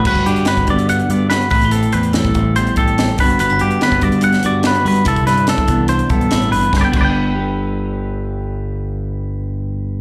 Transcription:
Already playing: D3
0.05 G1 G2 F#4 B4, kick, crash
0.15 G1, kick, closed hi-hat
0.26 G2 D4 G4, closed hi-hat
0.36 closed hi-hat
0.45 B4, snare, closed hi-hat
0.57 G1, kick, closed hi-hat
0.67 G2 D3 B3 D5, kick, closed hi-hat
0.79 closed hi-hat
0.89 D4 F#5, closed hi-hat
0.99 closed hi-hat
1.09 G2 B3 D5, closed hi-hat
1.30 F#4 B4, snare, closed hi-hat
1.41 closed hi-hat
1.50 A1 A2 E4 B4, kick, open hi-hat
1.62 G4, closed hi-hat
1.71 C4 A4, closed hi-hat
1.83 closed hi-hat
1.92 E2 B4, closed hi-hat
2.03 closed hi-hat
2.13 E3 G3 A4, snare, closed hi-hat
2.25 A1, kick, closed hi-hat
2.34 A1 C4, kick, closed hi-hat
2.56 E2 G3 C5, closed hi-hat
2.67 closed hi-hat
2.76 A1 G4 A4, kick, closed hi-hat
2.88 closed hi-hat
2.98 C4, snare, closed hi-hat
3.08 closed hi-hat
3.18 G1 G2 D3 B3 D4 B4, kick, open hi-hat
3.22 F#4
3.29 closed hi-hat
3.39 G1 B3 B4, closed hi-hat
3.49 G1 D4, closed hi-hat
3.59 G2 G4, closed hi-hat
3.71 closed hi-hat
3.81 D3 B3 B4, snare, closed hi-hat
3.92 G1, kick, closed hi-hat
4.01 G2 D4 D5, kick, closed hi-hat
4.12 closed hi-hat
4.21 G2 B3 F#5, closed hi-hat
4.33 snare, closed hi-hat
4.43 G2 F#4 D5, closed hi-hat
4.63 D4 B4, snare, closed hi-hat
4.75 closed hi-hat
4.85 G2 F#4 B4, open hi-hat
4.96 closed hi-hat
5.04 C2 C3 E4 A4, kick, closed hi-hat
5.16 kick, closed hi-hat
5.26 G2 D4 B4, snare, closed hi-hat
5.37 closed hi-hat
5.47 A4, snare, closed hi-hat
5.57 C2, kick, closed hi-hat
5.67 C2 E3 B3, kick, closed hi-hat
5.88 D4 C5, closed hi-hat
5.99 closed hi-hat
6.10 B1 G2 B3 A4, kick, closed hi-hat
6.21 closed hi-hat
6.31 A1 E4, snare, closed hi-hat
6.42 closed hi-hat
6.51 G1 D4 B4, open hi-hat
6.63 closed hi-hat
6.72 G1 G2, kick, snare
6.77 D3 B4
6.81 B3 D5 G5
6.86 D4
6.92 G1 G2 F#4, kick, crash
6.96 D3 B4
7.01 B3 D5 G5
7.08 D4
7.35 G4
7.41 B4

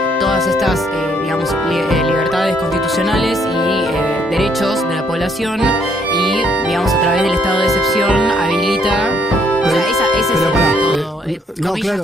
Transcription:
Already playing: C3 C4 E4 G4 C5 E5
0.26 E5, frame drum
0.47 E5, frame drum
0.66 G2 D4 G4 A#4 D5, frame drum
0.87 D5
1.09 D5
1.41 C5
1.48 D4 E4 G4 A#4, frame drum
1.70 D4, frame drum
1.88 C3 C4 E4 C5 E5, frame drum
2.11 E4
2.31 E4 E5
2.62 D5
2.70 C4 E4 C5 E5, frame drum
2.92 D4, frame drum
3.11 A2 C4 E4 A4 E5, frame drum
3.34 C4
3.53 C5
3.86 A#4
3.92 C4 D4 E4 A4 E5, frame drum
4.16 frame drum
4.33 C4 E4
4.37 C3 C4 A4 E5, frame drum
4.75 C4 E4
4.80 G4
5.20 frame drum
5.41 frame drum
5.58 G2 A#3 D4 G4 A#5
5.62 G2 D4 A#4, frame drum
5.83 C5 C6
6.04 D4 D5 D6
6.35 C5 C6
6.44 D4 A#4 A#5, frame drum
6.65 G4 G5, frame drum
6.83 C3 E4 G4 A4 A5, frame drum
7.17 G4 G5
7.24 E4 G4 C6
7.29 C5
7.68 frame drum
7.88 frame drum
8.05 G2 D4 G4 A#4, frame drum
8.10 D4 A#5
8.50 D4 D5 D6
8.81 C5 C6
8.89 D4 G4 A#4 A#5, frame drum
9.11 frame drum
9.30 C3 E4 G4 A4 A5, frame drum
9.62 G4 G5
9.71 E4 G4 C5 C6
10.14 frame drum
10.34 frame drum
10.51 A#3 D4 G4
10.55 G2 D4 A#4 A#5, frame drum
10.75 C5 C6

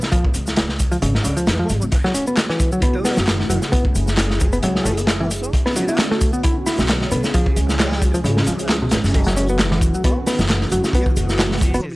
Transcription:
0.01 snare, shaker
0.12 F3, kick, closed hi-hat, shaker
0.25 kick
0.34 C#2, closed hi-hat, shaker
0.47 snare, shaker
0.56 snare, closed hi-hat, shaker
0.69 snare
0.79 kick, closed hi-hat, shaker
0.92 F3, closed hi-hat, shaker
1.02 G#1 C#3, closed hi-hat, shaker
1.15 snare
1.24 C#2 C#3, closed hi-hat, shaker
1.37 F3, closed hi-hat, shaker
1.47 F2, snare, closed hi-hat, shaker
1.59 F3
1.69 G#1, closed hi-hat, shaker
1.82 C#2, shaker
1.92 C#3 A3 E4 F#4, kick, closed hi-hat, shaker
2.04 F#3, snare
2.14 C#4, closed hi-hat, shaker
2.27 B3, shaker
2.37 snare, clap, closed hi-hat, shaker
2.49 E3, snare
2.60 kick, closed hi-hat, shaker
2.72 F#3, shaker
2.82 B3, kick, closed hi-hat, shaker
3.04 B3, snare, open hi-hat, shaker
3.17 F#1, snare, shaker
3.27 snare, clap, closed hi-hat, shaker
3.40 snare
3.50 F#1 F#3, closed hi-hat, shaker
3.62 snare, shaker
3.72 B3 G#4, kick, closed hi-hat, shaker
3.85 kick
3.95 F#1, closed hi-hat, shaker
4.07 snare, shaker
4.17 snare, clap, closed hi-hat, shaker
4.30 snare
4.40 kick, closed hi-hat, shaker
4.52 B3, closed hi-hat, shaker
4.63 C#2 F#3, closed hi-hat, shaker
4.75 snare
4.85 F#1 A3, closed hi-hat, shaker
4.97 closed hi-hat, shaker
5.07 snare, clap, closed hi-hat, shaker
5.21 E3
5.31 closed hi-hat, shaker
5.43 shaker
5.53 D3 B3 C#4 F#4, kick, closed hi-hat, shaker
5.66 B3, snare
5.76 F#3, closed hi-hat, shaker
5.88 E4, shaker
5.98 snare, clap, closed hi-hat, shaker
6.11 A3, snare
6.21 kick, closed hi-hat, shaker
6.33 B3, shaker
6.43 E4, kick, closed hi-hat, shaker
6.66 E4, snare, open hi-hat, shaker
6.78 B1, snare, shaker
6.89 snare, clap, closed hi-hat, shaker
7.01 snare
7.11 B1 B3, closed hi-hat, shaker
7.24 snare, shaker
7.34 F3 G#3 G#4, kick, closed hi-hat, shaker
7.46 kick
7.56 C#2, closed hi-hat, shaker
7.69 snare, shaker
7.79 snare, clap, closed hi-hat, shaker
7.92 snare
8.02 kick, closed hi-hat, shaker
8.14 F3, closed hi-hat, shaker
8.24 G#1 C#3, closed hi-hat, shaker
8.37 snare
8.46 C#2 F3, closed hi-hat, shaker
8.59 closed hi-hat, shaker
8.69 snare, clap, closed hi-hat, shaker
8.82 B2
8.91 G#1, snare, closed hi-hat, shaker
9.04 F#1, snare, shaker
9.14 E3 A3 F#4, kick, closed hi-hat, shaker
9.27 F#3, snare
9.37 C#4, closed hi-hat, shaker
9.49 B3, shaker
9.59 snare, clap, closed hi-hat, shaker
9.71 E3, snare
9.81 kick, closed hi-hat, shaker
9.94 F#3, shaker
10.04 B3, kick, closed hi-hat, shaker
10.27 B3, snare, open hi-hat, shaker
10.39 F#1, snare, shaker
10.49 snare, clap, closed hi-hat, shaker
10.61 snare
10.72 F#1 F#3, closed hi-hat, shaker
10.84 snare, shaker
10.93 B3, kick, closed hi-hat, shaker
11.06 kick
11.17 F#1, closed hi-hat, shaker
11.29 snare, shaker
11.39 snare, clap, closed hi-hat, shaker
11.51 snare
11.61 kick, closed hi-hat, shaker
11.74 B3, closed hi-hat, shaker

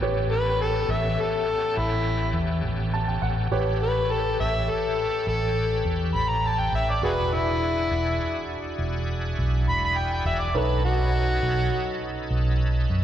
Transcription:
0.00 A1 B3 C#4 G4 A4 B4 C#5
0.32 B4
0.61 A4
0.89 A1 E5
1.21 A4
1.77 A1 E4
2.33 E2
2.63 A1
2.94 A5
3.08 G5
3.22 A1 F#5
3.51 A1 C#4 G4 A4 B4 C#5
3.83 B4
4.12 A4
4.40 A1 E5
4.70 A4
5.27 A1 A4
5.85 E2
6.14 A1 B5
6.29 A#5
6.47 A5
6.60 G5
6.72 A1 E5
6.91 D5
7.01 E1 D4 E4 F#4 G#4 B4 D5
7.34 E4
7.91 E1
8.79 E1
9.39 B1
9.68 E1 B5
9.85 B5
9.97 G5
10.13 G5
10.25 E1 E5
10.40 D5
10.54 B1 C#4 D#4 A4 B4 C#5
10.85 F#4
11.43 B1
12.31 B1
12.90 F#2

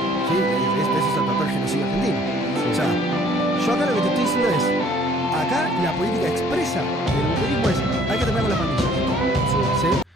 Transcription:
Already playing: C3 G3 E4 C5
0.01 C3 G3 C4 E4 G4
0.15 G3 C4 E4 G4
0.28 C3 G3 C4 E4 G4 B4
0.43 G3 E4
0.56 G3 C4 E4 G4
0.71 G3 E4
0.84 C3 G3 C4 E4 G4
0.98 C4 E4 G4
1.13 C3 G3 E4, muted overdriven electric guitar stroke
1.27 G3 C4 E4 G4
1.42 G4
1.56 G3 E4
1.70 C3 G3 C4 E4 G4
1.83 C4 E4 G4
1.88 G3
1.98 C3 G3 C4 E4 G4
2.11 C4 E4 G4
2.26 C3 G3 B3 C4 E4 G4
2.40 G3 B3 C4 E4 G4
2.54 G2 D3 F3 G3 B3 D4 F4 G4 A4
2.69 F3 B3 F4
2.81 F3 B3 D4 G4
2.96 F3 B3 F4
3.11 G2 D3 F3 B3 D4 F4 G4 D5
3.25 F3 B3 D4 G4
3.38 D3 F3 B3 D4 F4, muted overdriven electric guitar stroke
3.52 F3 B3 D4 F4 G4
3.67 G4 D5
3.80 F3 B3 F4
3.94 D3 F3 B3 D4 F4 G4 C5
4.08 F3 B3 D4 F4 G4
4.22 G2 D3 F3 B3 D4 F4 G4 B4
4.36 F3 B3 D4 G4
4.50 D3 F3 G3 B3 D4 F4 G4 B4
4.55 G2
4.65 F3 B3 D4 F4 G4
4.79 F2 C3 F3 A3 C4 F4 A4
4.95 A3 C4
5.06 F3 A3 C4 F4
5.23 A3 C4
5.36 F2 C3 F3 A3 C4 F4
5.50 F3 A3 C4 F4
5.64 F3 A3 C4, muted overdriven electric guitar stroke
5.79 F3 A3 C4 F4
5.94 A4
6.07 A3 C4
6.21 F3 A3 C4 F4
6.35 F3 A3 C4 F4
6.50 F2 C3 F3 A3 C4 F4
6.64 F3 A3 C4 F4
6.78 F2 C3 F3 A3 C4 E4 F4 A4
6.91 F3 A3 C4 E4 F4
7.06 C2 C3 G3 C4 E4 A4, kick, closed hi-hat, tambourine
7.21 G3 E4
7.35 G2 C3 G3 C4 E4 G4, closed hi-hat, tambourine
7.49 G3 E4
7.63 C2 C3 G3 C4 E4 E5, kick, snare, closed hi-hat, tambourine
7.78 G3 C4 E4
7.91 C3 G3 E4 E5, muted overdriven electric guitar stroke, closed hi-hat, tambourine
8.07 G3 C4 E4
8.21 C2 G4 E5, kick, closed hi-hat
8.35 G3 E4
8.50 C3 G3 C4 E4 D5, closed hi-hat, tambourine
8.65 G3 C4 E4
8.78 C2 C3 G3 C4 E4 C5, kick, snare, closed hi-hat, tambourine
8.93 G3 C4 E4
9.07 C3 G3 C4 E4 G4 B4, closed hi-hat
9.22 G3 C4 E4
9.35 C2 C3 G3 C4 E4, kick, closed hi-hat, tambourine
9.50 G3
9.63 C2 C3 G3 C4 E4, closed hi-hat, tambourine
9.77 G3 E4
9.91 C3 G3 C4 E4, kick, snare, closed hi-hat, tambourine

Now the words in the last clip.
¿sí? De, de- de eso se trató el genocidio argentino. Sí. O sea, yo acá lo que te estoy diciendo es, acá la política expresa del buquelismo es, hay que terminar con las pandillas. Sí. ¿sí?